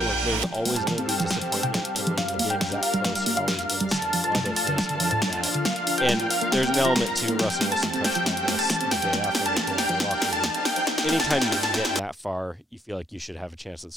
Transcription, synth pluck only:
0.00 0.07 A#4 medium
0.33 0.36 A#3 medium
0.44 0.51 F3 medium
0.65 0.70 A3 medium
0.87 0.94 E3 medium
0.98 1.03 C4 medium
1.20 1.23 F3 medium
1.31 1.38 G3 medium
1.41 1.46 F3 medium
1.52 1.57 A3 medium
1.63 1.70 C3 medium
1.74 1.81 F4 medium
2.07 2.09 F3 medium
2.17 2.25 G3 medium
2.39 2.44 A#3 medium
2.61 2.68 F3 medium
2.72 2.77 D4 medium
2.94 2.96 G3 medium
3.05 3.12 A3 medium
3.15 3.20 G3 medium
3.26 3.31 A#3 medium
3.37 3.44 D3 medium
3.48 3.55 G4 medium
3.81 3.83 G3 medium
3.92 3.99 D3 medium
4.13 4.18 F3 medium
4.35 4.42 C3 medium
4.46 4.51 A3 medium
4.67 4.70 D3 medium
4.78 4.86 E3 medium
4.89 4.94 D3 medium
5.00 5.05 F3 medium
5.11 5.18 A2 medium
5.22 5.29 D4 medium
5.55 5.57 D3 medium
5.65 5.72 A#3 medium
5.87 5.92 D4 medium
6.09 6.16 A3 medium
6.20 6.24 F4 medium
6.41 6.44 A#3 medium
6.52 6.59 C4 medium
6.63 6.68 A#3 medium
6.74 6.79 D4 medium
6.85 6.92 F3 medium
6.96 7.03 A#4 medium
7.28 7.31 A#3 medium
7.39 7.46 F3 medium
7.61 7.66 A3 medium
7.83 7.90 E3 medium
7.94 7.98 C4 medium
8.15 8.18 F3 medium
8.26 8.33 F3 medium
8.48 8.53 A3 medium
8.70 8.77 E3 medium
8.81 8.85 C4 medium
9.02 9.05 F3 medium
9.13 9.20 F3 medium
9.35 9.40 A3 medium
9.57 9.64 E3 medium
9.68 9.72 C4 medium
9.89 9.92 F3 medium
10.00 10.07 F3 medium
10.22 10.27 A3 medium
10.44 10.51 E3 medium
10.54 10.59 C4 medium
10.76 10.79 F3 medium
10.87 10.94 F3 medium
11.09 11.14 A3 medium
11.31 11.38 F3 medium
11.52 11.57 A3 medium
11.74 11.81 F3 medium
11.96 11.99 A3 medium

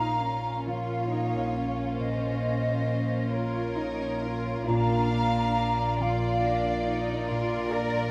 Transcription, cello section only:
0.00 0.23 D#4 soft
0.23 0.67 C#4 soft
0.67 1.11 F4 soft
1.11 1.55 D#4 soft
1.56 3.31 C#4 soft
3.32 3.75 F4 soft
3.76 4.22 D#4 soft
4.23 4.68 F4 medium
4.69 6.01 D4 medium
6.01 6.44 F4 medium
6.44 6.87 D4 medium
6.87 7.29 D#4 medium
7.30 7.73 F4 medium
7.73 8.10 A#4 medium

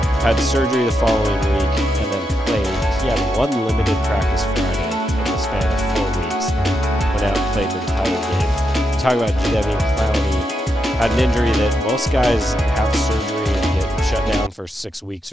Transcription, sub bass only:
0.03 0.63 C#2 loud
0.99 1.15 G#1 medium
1.17 1.41 G#1 medium
1.42 2.02 C#2 loud
2.74 2.81 F#1 loud
2.82 3.42 F#1 loud
3.79 3.94 F#2 medium
3.96 4.20 C#2 medium
4.22 4.82 F#1 loud
5.53 5.60 F#1 loud
5.61 6.21 F#1 loud
6.58 6.73 F#2 medium
6.75 6.99 C#2 medium
7.01 7.61 F#1 loud
8.32 8.39 F#2 loud
8.40 9.00 C#2 loud
9.37 9.52 G#1 medium
9.54 9.78 G#1 medium
9.80 10.40 C#2 loud
11.11 11.18 C#2 loud
11.19 11.79 C#2 loud
12.16 12.31 G#1 medium
12.33 12.57 G#1 medium
12.59 13.19 C#2 loud
13.63 13.82 E2 loud
13.81 13.97 F#1 medium
13.98 14.47 F#1 loud

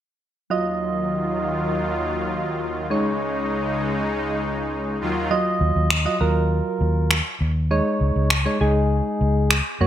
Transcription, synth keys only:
0.50 2.86 F#3 medium
0.50 2.87 F4 medium
0.50 2.87 D#5 medium
2.90 4.97 G#3 medium
2.90 4.97 D#4 medium
2.90 4.97 C#5 medium
5.31 5.89 F#3 medium
5.31 5.89 F4 medium
5.31 5.89 D#5 medium
6.05 6.17 F#3 medium
6.05 6.17 F4 medium
6.05 6.17 D#5 medium
6.20 7.13 F#3 medium
6.20 7.13 F4 medium
6.20 7.13 A#4 medium
7.71 8.29 G#3 medium
7.71 8.29 D#4 medium
7.71 8.29 C#5 medium
8.45 8.57 G#3 medium
8.45 8.57 D#4 medium
8.45 8.58 C#5 medium
8.61 9.53 G#3 medium
8.61 9.53 D#4 medium
8.61 9.54 G#4 medium
9.81 9.87 A#3 medium
9.81 9.87 F#4 medium
9.81 9.87 C#5 medium

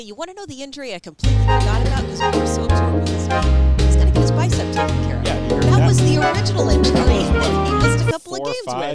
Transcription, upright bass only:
1.23 1.93 G#1 medium
1.96 2.66 D#2 medium
2.68 3.39 F2 medium
3.42 3.76 C2 medium
3.78 4.12 C2 medium
4.15 4.49 A#1 medium
4.51 4.85 F2 medium
4.88 5.58 F1 medium
5.61 6.18 E1 medium
6.21 muted upright bass stroke soft
6.34 6.68 G#1 medium
6.70 7.04 D2 medium
7.07 7.76 D#2 medium
7.79 8.11 A#1 medium

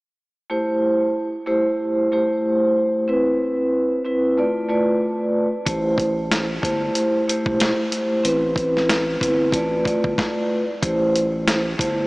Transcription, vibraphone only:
0.50 1.26 A3 medium
0.50 1.26 E4 medium
0.50 1.26 G4 medium
0.50 1.27 C5 loud
1.46 2.07 A3 medium
1.46 2.07 E4 medium
1.46 2.07 G4 medium
1.46 2.08 C5 loud
2.12 3.02 A3 medium
2.12 3.02 E4 medium
2.12 3.03 G4 medium
2.12 3.03 C5 loud
3.08 3.99 C4 medium
3.08 3.99 E4 medium
3.08 3.99 B4 medium
4.05 4.37 C4 medium
4.05 4.37 E4 medium
4.05 4.37 B4 medium
4.38 4.68 A3 medium
4.38 4.68 F4 medium
4.38 4.68 B4 medium
4.38 4.68 D5 medium
4.69 5.45 A3 medium
4.69 5.45 F4 medium
4.69 5.46 B4 medium
4.69 5.46 D5 loud
5.66 6.42 A3 medium
5.66 6.42 E4 medium
5.66 6.42 G4 medium
5.66 6.42 C5 loud
6.62 7.23 A3 medium
6.62 7.23 E4 medium
6.62 7.23 G4 medium
6.62 7.24 C5 loud
7.28 8.18 A3 medium
7.28 8.18 E4 medium
7.28 8.19 G4 medium
7.28 8.19 C5 loud
8.23 9.14 C4 medium
8.23 9.15 E4 medium
8.23 9.15 B4 loud
9.20 9.53 C4 medium
9.20 9.53 E4 medium
9.20 9.53 B4 medium
9.53 9.83 A3 medium
9.53 9.84 F4 medium
9.53 9.84 B4 medium
9.53 9.84 D5 medium
9.84 10.61 A3 medium
9.84 10.61 F4 medium
9.84 10.61 B4 medium
9.84 10.62 D5 loud
10.82 11.58 A3 medium
10.82 11.58 E4 medium
10.82 11.58 G4 medium
10.82 11.59 C5 loud
11.78 12.06 A3 medium
11.78 12.06 E4 medium
11.78 12.06 G4 medium
11.78 12.06 C5 loud

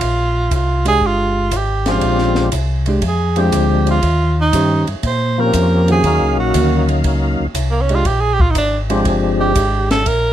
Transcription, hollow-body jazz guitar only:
0.85 1.48 G#3 medium
0.85 1.49 D4 medium
0.85 1.49 G4 medium
2.87 3.01 G#3 medium
2.87 3.02 D4 medium
2.87 3.02 G4 medium
3.38 4.00 G#3 medium
3.38 4.00 D4 medium
3.38 4.00 G4 medium
4.54 4.85 D#3 medium
4.54 4.85 C#4 medium
4.54 4.85 G4 medium
4.54 4.85 C5 medium
5.89 6.03 D#3 medium
5.89 6.03 A#3 medium
5.89 6.03 C#4 medium
5.89 6.03 F#4 medium
6.55 6.86 D#3 medium
6.55 6.86 A#3 medium
6.55 6.86 C#4 medium
6.55 6.87 F#4 medium
7.90 8.04 G#3 medium
7.90 8.05 D4 medium
7.90 8.05 G4 medium
8.90 9.05 G#3 medium
8.90 9.05 D4 medium
8.90 9.05 G4 medium
9.40 10.04 G#3 medium
9.40 10.04 D4 medium
9.40 10.04 G4 medium

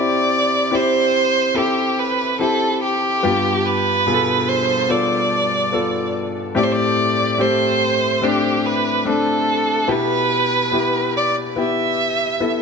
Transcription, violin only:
0.00 0.76 D5 medium
0.75 1.59 C5 medium
1.57 2.00 G4 medium
1.99 2.40 B4 medium
2.41 2.79 A4 medium
2.83 3.67 G4 medium
3.66 4.50 B4 medium
4.49 4.91 C5 medium
4.90 6.15 D5 medium
6.57 6.65 D5 medium
6.64 6.73 C5 medium
6.72 7.43 D5 medium
7.41 8.25 C5 medium
8.24 8.68 G4 medium
8.66 9.07 B4 medium
9.08 9.93 A4 medium
9.92 11.16 B4 medium
11.17 11.35 D5 medium
11.58 12.61 E5 medium

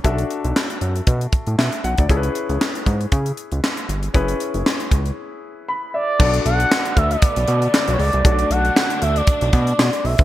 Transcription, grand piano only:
0.04 2.05 D4 medium
0.04 2.05 F#4 medium
0.04 2.06 A4 medium
0.04 1.56 E5 medium
1.58 1.83 E5 medium
1.84 1.98 F#5 medium
1.98 2.23 D5 medium
2.09 4.10 C#4 medium
2.09 4.11 E4 medium
2.09 4.11 G#4 medium
2.09 2.17 A4 medium
2.17 4.14 B4 medium
4.14 6.15 C#4 medium
4.14 6.16 E4 medium
4.14 6.16 G#4 medium
4.14 6.16 B4 medium
5.68 5.92 B5 medium
5.94 6.18 E5 medium
6.19 8.21 D4 medium
6.19 8.21 F#4 medium
6.19 8.21 A4 medium
6.19 8.21 D5 medium
8.24 10.24 D4 medium
8.24 10.24 F#4 medium
8.24 10.24 A4 medium
8.24 8.32 C#5 medium
8.32 10.24 D5 medium

